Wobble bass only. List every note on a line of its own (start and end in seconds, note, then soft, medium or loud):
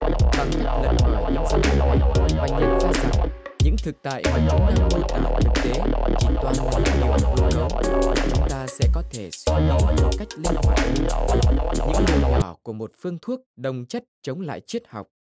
0.01 0.17 D#1 loud
0.20 0.82 D#1 loud
0.85 0.97 A#1 loud
0.99 1.47 D#1 loud
1.50 1.62 G1 medium
1.64 2.12 C#2 medium
2.15 2.45 D#2 medium
2.48 2.92 D#1 loud
2.95 3.25 D#1 loud
4.25 4.88 D#2 medium
4.90 5.06 G1 medium
5.09 5.53 D#1 loud
5.56 6.19 D#1 loud
6.21 6.69 D#1 loud
6.72 6.84 G1 medium
6.86 7.34 C#2 medium
7.37 7.67 D#2 medium
7.69 8.14 D#1 loud
8.16 8.47 D#1 loud
9.47 10.10 D#2 medium
10.45 10.60 D#1 loud
10.63 11.25 D#1 medium
11.28 11.40 A#1 loud
11.43 11.91 D#1 loud
11.93 12.05 G1 medium
12.07 12.42 C#2 medium